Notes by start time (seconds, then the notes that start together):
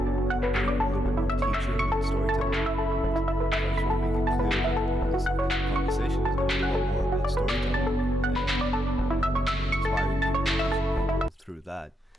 Already playing: F#1 B3 D4 F#4 A4 C#5
0.30 F#5
0.43 B4, clap
0.55 clap
0.68 D5
0.80 A4
1.05 F#1 C#4 E4 A4
1.17 E4
1.29 E5
1.42 C#5
1.54 E5, clap
1.79 C#6
1.92 A4 B5
2.29 A5
2.41 C#5
2.53 clap
2.66 E5
2.78 A4
3.03 F#1 B3 E4
3.16 E4
3.28 E5 F#5
3.40 B4
3.52 E5, clap
3.77 B5
3.90 A4 B4
4.27 A5
4.39 B4
4.52 clap
4.64 E5
4.76 A4
5.01 F#1 C#4 F#4 A4
5.14 F#4
5.26 F#5
5.39 C#5
5.51 F#5, clap
5.76 C#6
5.88 A4 C#5 G#5
6.25 A5
6.38 C#5
6.50 clap
6.63 F#5
6.75 A4
7.00 F#1 B3 D4
7.12 F#4
7.24 D5
7.37 B4
7.49 D5, clap
7.74 A5
7.87 A4
8.24 F#5
8.36 B4, clap
8.48 clap
8.61 D5
8.73 A4
8.98 F#1 C#4 E4 A4
9.09 E4 E5
9.23 E5
9.35 C#5
9.47 E5, clap
9.72 C#6
9.85 A4 B5
9.97 A5
10.22 A5
10.34 C#5
10.47 clap
10.59 E5
10.71 A4
10.96 F#1 B3 E4
11.09 E4
11.21 E5